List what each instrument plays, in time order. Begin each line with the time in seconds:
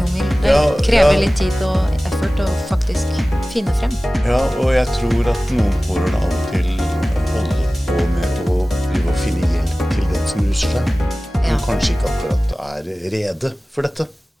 Already playing: fm bass C#2, analog synth pad C#4 D#4
0.06 open hi-hat, tambourine, shaker
0.19 fm bass C#2, grand piano C#3 C#4 F#4 B4 C#5, closed hi-hat, tambourine
0.31 kick, snare, closed hi-hat, tambourine, shaker
0.36 analog synth pad B4
0.44 tambourine
0.49 analog synth pad F#5
0.55 fm bass C#2, grand piano C#3 C#4 F#4 B4 D#5, open hi-hat, tambourine, shaker
0.68 closed hi-hat, tambourine
0.78 kick, closed hi-hat, tambourine, shaker
0.92 closed hi-hat, tambourine
1.02 fm bass C#2, grand piano C#3 C#4 F#4 B4 D#5, open hi-hat, tambourine, shaker
1.16 closed hi-hat, tambourine
1.27 kick, snare, closed hi-hat, tambourine, shaker
1.40 fm bass C#2, grand piano C#3 C#4 F#4 B4 F#5, snare, closed hi-hat
1.50 snare, open hi-hat, tambourine, shaker
1.64 closed hi-hat, tambourine
1.75 fm bass D#2, grand piano D#3 C#4 G#4 B4 D#5, kick, closed hi-hat, open hi-hat, tambourine
1.88 closed hi-hat, tambourine
1.99 open hi-hat, tambourine, shaker
2.12 fm bass D#2, grand piano D#3 C#4 G#4 B4 C#5, analog synth pad C#5, closed hi-hat, tambourine
2.22 kick, snare, closed hi-hat, tambourine, shaker
2.35 tambourine
2.46 fm bass D#2, grand piano D#3 C#4 G#4 B4 D#5, open hi-hat, tambourine, shaker
2.51 analog synth pad G#5
2.60 closed hi-hat, tambourine
2.70 kick, closed hi-hat, tambourine, shaker
2.83 snare, closed hi-hat, tambourine
2.95 fm bass D#2, grand piano D#3 C#4 G#4 B4 D#5, open hi-hat, tambourine, shaker
3.07 closed hi-hat, tambourine
3.19 kick, snare, closed hi-hat, tambourine, shaker
3.32 fm bass D#2, grand piano F#3 C#4 G#4 B4 G#5, snare, closed hi-hat
3.43 analog synth pad F5, open hi-hat, tambourine, shaker
3.56 closed hi-hat, tambourine
3.66 fm bass F#1, grand piano A#3 F#4 G#4 F5, kick, closed hi-hat, tambourine, shaker
3.80 analog synth pad A#4, closed hi-hat, tambourine
3.91 open hi-hat, tambourine, shaker
4.04 fm bass F#1, grand piano A#3 F#4 G#4 D#5, closed hi-hat
4.15 kick, snare, closed hi-hat, tambourine, shaker
4.27 tambourine
4.39 fm bass F#1, grand piano A#3 F#4 G#4 F5, open hi-hat, tambourine, shaker
4.52 closed hi-hat, tambourine
4.63 kick, closed hi-hat, tambourine, shaker
4.76 closed hi-hat, tambourine
4.87 fm bass F#1, grand piano A#3 F#4 G#4 F5, open hi-hat, tambourine, shaker
5.00 closed hi-hat, tambourine
5.11 kick, snare, closed hi-hat, tambourine, shaker
5.24 fm bass F#1, grand piano A#3 F#4 G#4 G#5, snare, closed hi-hat
5.35 snare, open hi-hat, tambourine, shaker
5.48 snare, closed hi-hat, tambourine, shaker
5.59 fm bass D#2, grand piano D#3 C#4 F4 F#4 D#5, analog synth pad C#4, kick, snare, closed hi-hat, tambourine, shaker
5.72 analog synth pad F5, snare, closed hi-hat, tambourine, shaker
5.83 open hi-hat, tambourine, shaker
5.96 fm bass D#2, grand piano D#3 C#4 F4 F#4 C#5, closed hi-hat, tambourine
6.06 kick, snare, closed hi-hat, tambourine, shaker
6.20 closed hi-hat, tambourine
6.31 fm bass D#2, grand piano D#3 C#4 F4 F#4 D#5, open hi-hat, tambourine, shaker
6.44 closed hi-hat, tambourine
6.55 kick, snare, closed hi-hat, tambourine, shaker
6.68 snare, closed hi-hat, tambourine
6.79 fm bass D#2, grand piano D#3 C#4 F4 F#4 F5, open hi-hat, tambourine, shaker
6.92 closed hi-hat, tambourine
7.03 kick, snare, closed hi-hat, tambourine, shaker
7.16 fm bass D#2, grand piano D#3 C#4 F4 F#4 D#5, snare, closed hi-hat, tambourine
7.27 open hi-hat, tambourine, shaker
7.39 closed hi-hat, tambourine
7.51 fm bass C#2, grand piano C#3 C#4 F#4 B4 D#5, analog synth pad D#4, kick, closed hi-hat, crash, tambourine, shaker
7.64 closed hi-hat, tambourine
7.75 analog synth pad B4, open hi-hat, tambourine, shaker
7.88 fm bass C#2, grand piano C#3 C#4 F#4 B4 C#5, closed hi-hat, tambourine, shaker
7.99 kick, snare, closed hi-hat, tambourine, shaker
8.11 tambourine
8.23 fm bass C#2, grand piano C#3 C#4 F#4 B4 D#5, open hi-hat, tambourine, shaker
8.36 analog synth pad F#5, closed hi-hat, tambourine, shaker
8.47 kick, closed hi-hat, tambourine, shaker
8.60 closed hi-hat, tambourine
8.71 fm bass C#2, grand piano C#3 C#4 F#4 B4 D#5, open hi-hat, tambourine, shaker
8.84 closed hi-hat, tambourine, shaker
8.95 kick, snare, closed hi-hat, tambourine, shaker
9.08 fm bass C#2, grand piano C#3 C#4 F#4 B4 F#5, snare, closed hi-hat
9.17 snare, open hi-hat, tambourine, shaker
9.31 closed hi-hat, tambourine, shaker
9.42 fm bass D#2, grand piano D#3 C#4 G#4 B4 D#5, kick, closed hi-hat, open hi-hat, tambourine, shaker
9.52 analog synth pad C#5, closed hi-hat
9.56 tambourine
9.66 open hi-hat, tambourine, shaker
9.80 fm bass D#2, grand piano D#3 C#4 G#4 B4 C#5, closed hi-hat, tambourine, shaker
9.91 kick, snare, closed hi-hat, tambourine, shaker
10.04 tambourine
10.14 fm bass D#2, grand piano D#3 C#4 G#4 B4 D#5, open hi-hat, tambourine, shaker
10.19 analog synth pad G#5
10.27 closed hi-hat, tambourine, shaker
10.38 kick, closed hi-hat, tambourine, shaker
10.52 snare, closed hi-hat, tambourine
10.63 fm bass D#2, grand piano D#3 C#4 G#4 B4 D#5, open hi-hat, tambourine, shaker
10.76 closed hi-hat, tambourine, shaker
10.87 kick, snare, closed hi-hat, tambourine, shaker
11.00 fm bass D#2, grand piano F#3 C#4 G#4 B4 G#5, snare, closed hi-hat
11.11 analog synth pad F5, open hi-hat, tambourine, shaker
11.24 closed hi-hat, tambourine, shaker
11.34 fm bass F#1, grand piano A#3 F#4 G#4 F5, kick, closed hi-hat, tambourine, shaker
11.47 analog synth pad A#4, closed hi-hat, tambourine
11.58 open hi-hat, tambourine, shaker
11.72 fm bass F#1, grand piano A#3 F#4 G#4 D#5, closed hi-hat, tambourine, shaker
11.82 kick, snare, closed hi-hat, tambourine, shaker
11.96 tambourine
12.06 fm bass F#1, grand piano A#3 F#4 G#4 F5, open hi-hat, tambourine, shaker
12.20 closed hi-hat, tambourine, shaker
12.31 kick, closed hi-hat, tambourine, shaker
12.43 closed hi-hat, tambourine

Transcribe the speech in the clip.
jungel. Det ja, krever litt tid og effort å faktisk finne frem. Ja, og jeg tror at noen pårørende av og til holder på med å drive og finne hjelp til den som ruser seg. Som ja. kanskje ikke akkurat er rede for dette.